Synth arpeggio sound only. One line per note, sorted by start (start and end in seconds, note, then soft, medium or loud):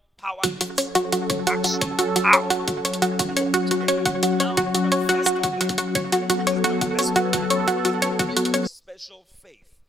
0.43 0.60 F#4 loud
0.61 0.67 F#4 medium
0.78 0.89 C#5 medium
0.95 1.11 F#4 loud
1.12 1.19 F#4 medium
1.30 1.41 C#5 medium
1.47 1.63 F#4 loud
1.64 1.71 F#4 medium
1.81 1.92 C#5 medium
1.99 2.15 F#4 loud
2.16 2.22 F#4 medium
2.33 2.44 C#5 medium
2.50 2.66 F#4 loud
2.68 2.74 F#4 medium
2.85 2.96 C#5 medium
3.02 3.18 F#4 medium
3.19 3.26 F#4 medium
3.37 3.48 C#5 medium
3.54 3.70 F#4 loud
3.71 3.78 F#4 medium
3.88 3.99 C#5 medium
4.06 4.22 F#4 loud
4.23 4.29 F#4 medium
4.40 4.51 C#5 medium
4.57 4.73 F#4 loud
4.74 4.81 F#4 medium
4.92 5.03 C#5 medium
5.09 5.25 F#4 loud
5.26 5.33 F#4 medium
5.43 5.50 F#4 medium
5.61 5.77 F#4 medium
5.78 5.94 F#4 loud
5.95 6.06 C#5 medium
6.12 6.28 F#4 loud
6.30 6.36 F#4 medium
6.47 6.58 C#5 medium
6.64 6.80 F#4 loud
6.81 6.88 F#4 medium
6.99 7.10 C#5 medium
7.16 7.32 F#4 medium
7.33 7.40 F#4 medium
7.50 7.61 C#5 medium
7.68 7.84 F#4 loud
7.85 7.91 F#4 medium
8.02 8.13 C#5 medium
8.19 8.35 F#4 loud
8.37 8.43 F#4 medium
8.54 8.65 C#5 medium